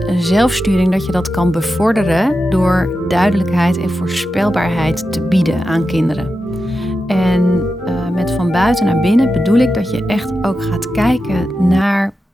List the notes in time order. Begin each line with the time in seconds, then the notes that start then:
Already playing: F4
0.24 G1 G2 G4 A#4
0.57 A4
0.90 D2 D3 G4
1.08 A4
1.25 A#4
1.59 E2 E3 A4 C5
1.93 D2 D3 G4 D5
2.11 E5
2.27 C2 C3 E4 D5
2.63 C5
2.80 A#4
2.97 F2 F3 F4 A4
3.15 A#4
3.32 C5
3.66 F4 G4
4.01 A4
4.18 A#4
4.35 A1 A2 C4 A4 C5
4.53 A#1 A#2
4.70 C2 C3 A3
5.05 E2 E3 G4
5.22 F2 F3
5.39 E2 E3 F4
5.74 D2 D3 F3 A4
6.09 C2 C3 G3
6.27 A3
6.43 A#1 A#2 G4
6.60 C2 C3
6.77 D2 D3 F4
7.12 A#1 A#2 G3 G4 A#4
7.29 A3
7.47 G1 G2 A#3
7.80 A1 A2 C4 A4 C5
7.99 D4
8.14 A#1 A#2 C4 G4 D5
8.50 G1 G2 A#3 A#4 G5
8.83 A1 A2 A3
9.18 A#1 A#2 G3 A#4 E5
9.35 A3
9.52 C2 C3 A#3
9.86 A1 A2 A3 A4
10.03 A#3
10.20 G1 G2 C4
10.54 A1 A2 E4
10.72 F4
10.88 C2 C3 E4
11.21 D2 D3 D4 G4
11.56 E2 E3 C4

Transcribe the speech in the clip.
zelfsturing dat je dat kan bevorderen door duidelijkheid en voorspelbaarheid te bieden aan kinderen. En uh, met van buiten naar binnen bedoel ik dat je echt ook gaat kijken naar